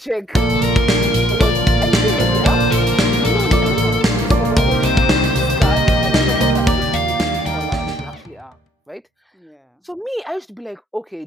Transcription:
0.34 0.54 A#1 loud
0.34 1.10 A#2 medium
0.34 4.52 D3 medium
0.34 4.52 F3 medium
0.34 1.30 A#3 medium
0.34 8.73 A#3 medium
0.34 1.30 F4 medium
0.34 4.52 F4 medium
0.34 0.63 A4 medium
0.34 1.31 D5 medium
0.34 1.31 A5 medium
0.34 kick loud
0.34 closed hi-hat medium
0.50 closed hi-hat soft
0.61 0.81 A#1 medium
0.61 1.40 A#4 medium
0.61 closed hi-hat medium
0.76 kick loud
0.76 closed hi-hat soft
0.88 1.07 A#1 medium
0.88 snare loud
1.03 closed hi-hat medium
1.14 1.33 A#1 medium
1.14 closed hi-hat medium
1.29 closed hi-hat soft
1.40 1.60 A#1 medium
1.40 2.12 A#3 medium
1.40 2.12 F4 medium
1.40 2.12 A4 medium
1.40 2.18 D5 loud
1.40 2.13 D5 medium
1.40 kick medium
1.40 closed hi-hat medium
1.55 closed hi-hat soft
1.67 1.86 A1 medium
1.67 kick medium
1.67 closed hi-hat medium
1.82 closed hi-hat soft
1.93 2.12 A#1 medium
1.93 snare loud
2.08 closed hi-hat medium
2.19 2.38 A#1 medium
2.19 2.43 A#3 medium
2.19 2.43 F4 medium
2.19 2.44 A4 medium
2.19 2.44 C5 medium
2.19 2.45 D5 medium
2.19 closed hi-hat medium
2.35 closed hi-hat soft
2.45 2.65 A#1 loud
2.45 3.21 A#2 medium
2.45 3.41 A#3 medium
2.45 3.41 F4 medium
2.45 2.73 C5 medium
2.45 3.42 D5 medium
2.45 3.42 A5 medium
2.45 kick loud
2.45 closed hi-hat medium
2.60 closed hi-hat soft
2.71 2.91 A#1 medium
2.71 3.24 A#4 medium
2.71 closed hi-hat medium
2.87 closed hi-hat soft
2.99 3.18 A#1 medium
2.99 snare loud
3.13 closed hi-hat medium
3.25 3.44 A#1 medium
3.25 4.00 A4 medium
3.25 closed hi-hat medium
3.40 closed hi-hat medium
3.51 3.70 A#1 medium
3.51 4.23 A#3 medium
3.51 4.23 F4 medium
3.51 4.23 A4 medium
3.51 4.23 D5 medium
3.51 kick loud
3.51 closed hi-hat medium
3.66 closed hi-hat soft
3.78 3.97 A1 medium
3.78 closed hi-hat medium
3.92 closed hi-hat soft
4.04 4.23 A#1 medium
4.04 snare loud
4.19 closed hi-hat medium
4.30 4.49 A#1 medium
4.30 4.54 A#3 medium
4.30 4.54 F4 medium
4.30 4.54 A4 medium
4.30 4.54 D5 medium
4.30 kick medium
4.30 closed hi-hat medium
4.45 closed hi-hat soft
4.56 4.75 C2 loud
4.56 5.32 C3 medium
4.56 8.73 D#3 medium
4.56 5.52 A#3 medium
4.56 6.65 C4 medium
4.56 5.52 D#4 medium
4.56 8.73 G4 medium
4.56 5.52 G4 medium
4.56 4.84 A#4 medium
4.56 5.52 C5 medium
4.56 kick loud
4.56 closed hi-hat medium
4.71 closed hi-hat soft
4.83 5.02 C2 loud
4.83 5.62 C5 medium
4.83 closed hi-hat medium
4.97 kick loud
4.97 closed hi-hat soft
5.09 5.28 C2 loud
5.09 snare loud
5.24 closed hi-hat medium
5.35 5.54 C2 loud
5.35 closed hi-hat medium
5.50 closed hi-hat medium
5.61 5.81 C2 loud
5.61 6.33 A#3 medium
5.61 6.33 D#4 medium
5.61 6.33 G4 medium
5.61 6.34 A#4 medium
5.61 6.40 D#5 loud
5.61 kick loud
5.61 closed hi-hat medium
5.76 closed hi-hat soft
5.88 6.07 A#1 medium
5.88 kick medium
5.88 closed hi-hat medium
6.03 closed hi-hat soft
6.14 6.33 C2 loud
6.14 snare loud
6.29 closed hi-hat medium
6.40 6.67 C2 loud
6.40 6.64 A#3 medium
6.40 6.64 D#4 medium
6.40 6.64 G4 medium
6.40 6.65 C5 medium
6.40 6.48 D#5 medium
6.40 closed hi-hat medium
6.55 closed hi-hat soft
6.67 6.86 D#2 loud
6.67 7.42 D#3 medium
6.67 7.62 A#3 medium
6.67 7.62 D#4 medium
6.67 7.63 G4 medium
6.67 8.76 D5 medium
6.67 6.94 D5 medium
6.67 7.63 D5 medium
6.67 kick loud
6.67 closed hi-hat medium
6.82 closed hi-hat soft
6.93 7.12 D#2 loud
6.93 7.46 F5 loud
6.93 closed hi-hat medium
7.08 closed hi-hat soft
7.20 7.39 D#2 medium
7.20 snare loud
7.20 tambourine medium
7.34 closed hi-hat medium
7.45 7.65 D#2 loud
7.45 7.68 G3 medium
7.45 7.68 D#4 medium
7.45 7.68 A#4 loud
7.45 8.21 G5 loud
7.45 closed hi-hat medium
7.61 closed hi-hat medium
7.72 7.91 D#2 loud
7.72 8.44 A#3 medium
7.72 8.44 D#4 medium
7.72 8.44 G4 medium
7.72 8.44 D5 medium
7.72 kick loud
7.72 snare medium
7.87 snare medium
7.99 8.18 D2 medium
7.99 high tom medium
8.13 high tom medium
8.25 8.44 D#2 loud
8.25 mid tom medium
8.40 mid tom medium
8.51 8.70 D#2 loud
8.51 8.75 A#3 medium
8.51 8.75 D#4 medium
8.51 8.75 G4 medium
8.51 8.75 D5 loud
8.51 floor tom loud
8.66 floor tom medium

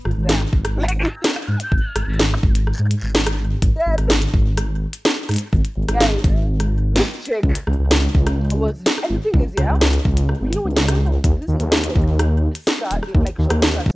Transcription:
0.05 0.13 G#1 loud
0.05 cross-stick medium
0.17 0.46 G#1 medium
0.29 snare loud
0.29 closed hi-hat medium
0.53 1.06 G#1 medium
0.53 kick loud
0.65 cross-stick medium
0.65 closed hi-hat medium
0.89 closed hi-hat medium
1.24 snare loud
1.24 closed hi-hat medium
1.36 cross-stick medium
1.48 1.56 G#2 medium
1.60 closed hi-hat medium
1.72 1.80 G#1 medium
1.72 kick loud
1.96 2.03 G#1 medium
1.96 cross-stick medium
1.96 closed hi-hat medium
2.08 2.37 G#1 medium
2.19 snare loud
2.43 2.72 G#1 medium
2.43 kick loud
2.55 closed hi-hat medium
2.67 cross-stick medium
2.79 2.95 G#2 medium
2.91 closed hi-hat medium
3.03 3.56 G#1 medium
3.15 snare loud
3.27 cross-stick medium
3.27 closed hi-hat medium
3.62 3.70 G#1 loud
3.62 kick loud
3.62 closed hi-hat medium
3.86 3.94 G#1 loud
3.98 4.27 G#1 medium
3.98 cross-stick soft
3.98 closed hi-hat soft
4.10 snare loud
4.22 closed hi-hat medium
4.34 4.87 G#1 medium
4.34 kick loud
4.57 cross-stick medium
4.57 closed hi-hat medium
4.93 closed hi-hat medium
5.05 snare loud
5.29 5.37 G#2 medium
5.29 cross-stick soft
5.29 closed hi-hat soft
5.31 closed hi-hat soft
5.34 closed hi-hat medium
5.36 closed hi-hat medium
5.38 closed hi-hat medium
5.53 5.61 G#1 loud
5.53 kick loud
5.65 closed hi-hat medium
5.77 5.84 G#1 medium
5.89 6.18 G#1 medium
5.89 cross-stick medium
5.89 closed hi-hat medium
6.00 snare loud
6.24 6.47 G#1 medium
6.24 kick loud
6.24 closed hi-hat medium
6.48 7.01 G#1 medium
6.60 cross-stick soft
6.60 closed hi-hat medium
6.96 snare loud
6.96 closed hi-hat medium
7.26 closed hi-hat medium
7.43 7.51 C#2 loud
7.43 kick loud
7.55 closed hi-hat medium
7.67 7.75 C#2 loud
7.67 cross-stick soft
7.79 8.08 C#2 medium
7.91 snare loud
7.91 closed hi-hat medium
8.15 8.68 C#2 medium
8.15 kick loud
8.27 cross-stick medium
8.27 closed hi-hat soft
8.50 closed hi-hat medium
8.86 snare loud
8.86 closed hi-hat medium
8.98 cross-stick medium
9.10 9.18 G#1 medium
9.34 9.42 C#2 loud
9.34 kick loud
9.57 9.65 C#2 loud
9.57 cross-stick medium
9.57 closed hi-hat medium
9.69 9.99 C#2 medium
9.81 snare loud
9.93 closed hi-hat soft
10.05 10.34 C#2 medium
10.05 kick loud
10.17 closed hi-hat medium
10.29 cross-stick soft
10.41 10.56 G#1 medium
10.53 closed hi-hat medium
10.65 11.18 C#2 medium
10.76 snare loud
10.88 cross-stick medium
10.88 closed hi-hat medium
11.24 11.32 D#2 loud
11.24 kick loud
11.24 closed hi-hat medium
11.48 11.56 D#2 loud
11.60 11.89 D#2 medium
11.60 closed hi-hat medium
11.72 snare loud
11.84 closed hi-hat medium
11.95 12.48 D#2 medium
11.95 kick medium
12.19 cross-stick medium
12.19 closed hi-hat medium
12.55 closed hi-hat medium
12.67 snare loud
12.91 12.99 D#1 medium
12.91 closed hi-hat medium
13.03 cross-stick medium
13.15 13.22 D#2 loud
13.15 kick loud
13.27 closed hi-hat medium
13.38 13.46 D#2 loud
13.50 13.80 D#2 medium
13.50 cross-stick medium
13.50 closed hi-hat medium
13.62 snare loud
13.86 13.91 D#2 medium
13.86 kick medium

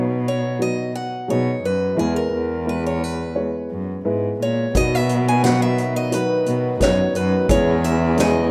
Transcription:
0.00 1.94 B1 medium
0.00 1.00 B2 medium
0.00 1.94 B2 medium
0.00 0.59 F#3 medium
0.00 0.60 B3 medium
0.00 0.60 D#4 medium
0.00 0.28 B4 medium
0.00 1.97 B4 medium
0.00 0.34 C#5 medium
0.28 0.59 C#5 medium
0.59 1.02 F#3 medium
0.59 1.02 B3 medium
0.59 1.02 D#4 medium
0.59 1.02 F#4 medium
0.59 0.93 D#5 medium
0.95 1.30 F#5 medium
1.28 1.58 B2 medium
1.28 1.71 F#3 medium
1.28 1.71 B3 medium
1.28 1.71 D#4 medium
1.28 1.71 G#4 medium
1.28 1.65 C#5 medium
1.63 1.92 F#2 medium
1.63 1.99 B4 medium
1.97 4.70 E2 medium
1.97 2.27 E2 medium
1.97 4.71 E3 medium
1.97 2.39 G#3 medium
1.97 2.39 B3 medium
1.97 2.39 E4 medium
1.97 2.16 G#4 medium
1.97 2.40 B4 medium
2.16 2.69 A#4 medium
2.32 3.47 E2 medium
2.65 3.08 G#3 medium
2.65 3.09 B3 medium
2.65 3.08 E4 medium
2.65 3.09 B4 medium
2.65 2.86 B4 medium
2.86 3.04 C#5 medium
3.04 4.42 B4 medium
3.35 3.78 G#3 medium
3.35 3.78 B3 medium
3.35 3.78 E4 medium
3.35 3.78 C#5 medium
3.71 4.02 F#2 medium
4.05 4.37 G#2 medium
4.05 4.48 G#3 medium
4.05 4.48 B3 medium
4.05 4.48 E4 medium
4.05 4.48 B4 medium
4.40 4.71 A#2 medium
4.40 4.77 C#5 medium
4.75 7.45 B1 medium
4.75 6.18 B2 loud
4.75 7.46 B2 medium
4.75 7.47 D#3 medium
4.75 5.17 F#3 medium
4.75 7.47 F#3 medium
4.75 5.17 B3 medium
4.75 7.47 B3 medium
4.75 5.17 D#4 medium
4.75 5.17 B4 medium
4.75 4.95 D#5 medium
4.75 kick medium
4.75 closed hi-hat medium
4.95 5.28 E5 medium
5.09 closed hi-hat soft
5.28 5.44 G#5 medium
5.43 5.85 F#3 medium
5.43 5.85 B3 medium
5.43 5.86 D#4 medium
5.43 5.86 B4 medium
5.43 5.62 F#5 medium
5.43 snare medium
5.43 closed hi-hat medium
5.62 5.94 E5 medium
5.78 closed hi-hat soft
5.96 6.13 D#5 medium
6.12 6.54 F#3 medium
6.12 6.54 B3 medium
6.12 6.54 D#4 medium
6.12 6.54 B4 medium
6.12 6.82 B4 medium
6.12 closed hi-hat medium
6.46 6.75 B2 medium
6.46 closed hi-hat soft
6.80 7.09 F#2 medium
6.80 7.22 F#3 medium
6.80 7.23 B3 medium
6.80 7.23 D#4 medium
6.80 7.23 B4 medium
6.80 7.14 C#5 medium
6.80 kick medium
6.80 snare medium
6.80 closed hi-hat medium
7.15 7.44 F#2 medium
7.15 7.50 B4 medium
7.15 closed hi-hat soft
7.49 8.51 E2 loud
7.49 8.51 E2 medium
7.49 8.51 E3 medium
7.49 7.91 G#3 medium
7.49 7.91 C#4 medium
7.49 8.51 C#4 medium
7.49 7.91 E4 medium
7.49 8.51 G#4 medium
7.49 7.91 B4 medium
7.49 7.85 C#5 medium
7.49 kick medium
7.49 closed hi-hat medium
7.84 8.19 E5 medium
7.84 closed hi-hat medium
8.17 8.51 G#3 medium
8.17 8.51 C#4 medium
8.17 8.51 E4 medium
8.17 8.51 B4 medium
8.17 8.51 D#5 medium
8.17 snare medium
8.17 closed hi-hat medium

